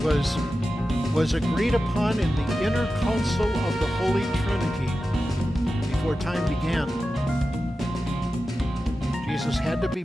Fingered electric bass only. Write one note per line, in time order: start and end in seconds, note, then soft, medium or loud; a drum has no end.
0.11 0.43 A#1 loud
0.52 0.72 G#1 medium
0.79 0.88 A#1 loud
1.05 1.26 G#1 loud
1.44 1.64 A#1 medium
1.70 1.90 A#1 medium
1.96 2.07 A#1 medium
2.11 muted fingered electric bass stroke soft
2.22 2.54 G#1 loud
2.64 2.84 F#1 medium
2.90 2.99 G#1 loud
3.17 3.37 F#1 loud
3.55 3.76 G#1 medium
3.82 4.02 G#1 loud
4.07 4.19 G#1 medium
4.34 4.66 G#1 loud
4.76 4.97 F#1 medium
5.04 5.12 G#1 loud
5.29 5.50 F#1 loud
5.68 5.88 G#1 medium
5.94 6.15 G#1 medium
6.20 6.32 G#1 medium
6.47 6.68 A#1 loud
6.90 7.10 A#2 medium
7.16 7.46 C#2 medium
7.54 7.65 A#1 medium
7.81 8.12 A#1 medium
8.22 8.31 A#1 medium
8.49 8.57 A#2 medium
8.60 8.80 A#1 medium
9.01 9.10 C#2 medium
9.27 9.67 A#2 loud
9.65 9.86 A#1 loud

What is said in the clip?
was, was agreed upon in the inner council of the Holy Trinity before time began. Jesus had to be